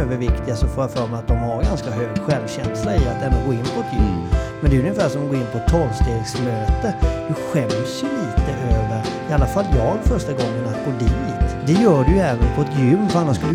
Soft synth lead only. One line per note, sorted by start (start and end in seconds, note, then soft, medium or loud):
0.00 0.15 D5 loud
0.31 0.93 D5 medium
1.30 1.48 F5 loud
1.50 1.66 E5 medium
1.65 2.65 D5 medium
2.66 2.83 E5 medium
2.84 2.98 F5 medium
2.99 3.62 G5 loud
3.67 4.30 G5 medium
4.34 4.48 E5 loud
4.67 5.36 C5 medium
5.34 5.55 E5 medium
5.54 5.69 F5 medium
5.67 6.35 G5 loud
6.36 7.05 G5 loud
7.03 7.38 E5 loud
7.36 8.06 C5 medium
8.04 8.23 E5 medium
8.24 8.40 F5 loud
8.39 9.06 G5 loud
9.07 9.76 G5 loud
9.74 10.03 E5 loud
10.01 10.09 D5 medium
10.07 10.75 C5 loud
10.74 10.94 E5 medium
10.93 11.75 F5 loud
11.76 11.93 G5 loud
11.95 12.45 A5 loud
12.43 13.44 G5 loud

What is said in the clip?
överviktiga så får jag för mig att de har ganska hög självkänsla i att ändå gå in på ett gym. Mm. Men det är ungefär som att gå in på ett tolvstegsmöte. Du skäms ju lite över, i alla fall jag första gången, att gå dit. Det gör du ju även på ett gym, för annars skulle